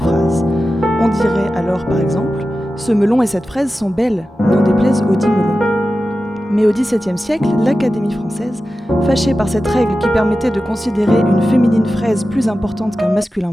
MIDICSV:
0, 0, Header, 1, 2, 480
1, 0, Start_track
1, 0, Key_signature, -6, "minor"
1, 0, Tempo, 1104972
1, 15, Time_signature, 4, 2, 24, 8
1, 5751, End_track
2, 0, Start_track
2, 0, Title_t, "Grand piano"
2, 0, Program_c, 0, 0
2, 0, Control_c, 0, 64, 127
2, 2, Note_on_c, 0, 39, 55
2, 10, Note_on_c, 0, 46, 46
2, 16, Note_on_c, 0, 52, 49
2, 20, Control_c, 0, 64, 0
2, 21, Note_on_c, 0, 61, 46
2, 29, Note_on_c, 0, 67, 57
2, 89, Control_c, 0, 64, 127
2, 359, Note_on_c, 0, 69, 75
2, 501, Note_off_c, 0, 69, 0
2, 521, Note_on_c, 0, 70, 71
2, 810, Note_on_c, 0, 49, 41
2, 814, Note_on_c, 0, 55, 34
2, 815, Note_off_c, 0, 67, 0
2, 819, Note_on_c, 0, 63, 33
2, 822, Note_on_c, 0, 67, 41
2, 824, Note_off_c, 0, 70, 0
2, 1909, Note_on_c, 0, 44, 60
2, 1921, Note_on_c, 0, 51, 48
2, 1929, Note_on_c, 0, 58, 57
2, 1930, Note_off_c, 0, 39, 0
2, 1933, Note_off_c, 0, 49, 0
2, 1934, Note_off_c, 0, 46, 0
2, 1935, Note_off_c, 0, 55, 0
2, 1937, Note_off_c, 0, 52, 0
2, 1937, Note_off_c, 0, 63, 0
2, 1938, Note_on_c, 0, 59, 52
2, 1939, Note_off_c, 0, 61, 0
2, 1939, Note_off_c, 0, 67, 0
2, 1941, Control_c, 0, 64, 0
2, 1949, Note_on_c, 0, 61, 57
2, 1957, Note_on_c, 0, 66, 63
2, 2009, Control_c, 0, 64, 127
2, 2272, Note_on_c, 0, 68, 81
2, 2417, Note_off_c, 0, 68, 0
2, 2435, Note_on_c, 0, 70, 75
2, 2740, Note_off_c, 0, 70, 0
2, 3208, Note_off_c, 0, 51, 0
2, 3214, Note_on_c, 0, 51, 37
2, 3218, Note_off_c, 0, 58, 0
2, 3220, Note_on_c, 0, 56, 40
2, 3224, Note_on_c, 0, 58, 41
2, 3226, Note_on_c, 0, 65, 40
2, 3842, Note_off_c, 0, 44, 0
2, 3853, Note_off_c, 0, 51, 0
2, 3856, Note_off_c, 0, 56, 0
2, 3856, Note_off_c, 0, 59, 0
2, 3857, Note_off_c, 0, 61, 0
2, 3858, Note_off_c, 0, 58, 0
2, 3858, Note_off_c, 0, 65, 0
2, 3860, Control_c, 0, 64, 0
2, 3861, Note_on_c, 0, 39, 46
2, 3862, Note_on_c, 0, 51, 41
2, 3862, Note_on_c, 0, 54, 44
2, 3863, Note_on_c, 0, 61, 43
2, 3866, Note_off_c, 0, 66, 0
2, 3868, Note_on_c, 0, 65, 49
2, 3929, Control_c, 0, 64, 127
2, 4194, Note_on_c, 0, 68, 75
2, 4338, Note_off_c, 0, 68, 0
2, 4358, Note_on_c, 0, 70, 74
2, 4546, Note_off_c, 0, 70, 0
2, 4802, Note_off_c, 0, 51, 0
2, 4803, Note_off_c, 0, 54, 0
2, 4808, Note_on_c, 0, 44, 56
2, 4808, Note_on_c, 0, 51, 55
2, 4810, Note_off_c, 0, 65, 0
2, 4810, Note_on_c, 0, 54, 52
2, 4811, Note_on_c, 0, 58, 51
2, 4812, Note_on_c, 0, 60, 49
2, 4816, Note_on_c, 0, 65, 61
2, 4819, Note_off_c, 0, 39, 0
2, 4820, Note_off_c, 0, 61, 0
2, 4822, Control_c, 0, 64, 0
2, 4889, Control_c, 0, 64, 127
2, 5641, Note_on_c, 0, 75, 69
2, 5751, Note_off_c, 0, 44, 0
2, 5751, Note_off_c, 0, 51, 0
2, 5751, Note_off_c, 0, 54, 0
2, 5751, Note_off_c, 0, 58, 0
2, 5751, Note_off_c, 0, 60, 0
2, 5751, Note_off_c, 0, 65, 0
2, 5751, Note_off_c, 0, 75, 0
2, 5751, End_track
0, 0, End_of_file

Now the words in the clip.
phrase. On dirait alors, par exemple, Ce melon et cette fraise sont belles, n'en déplaise au dit melon. Mais au XVIIe siècle, l'Académie française fâché par cette règle qui permettait de considérer une féminine fraise plus importante qu'un masculin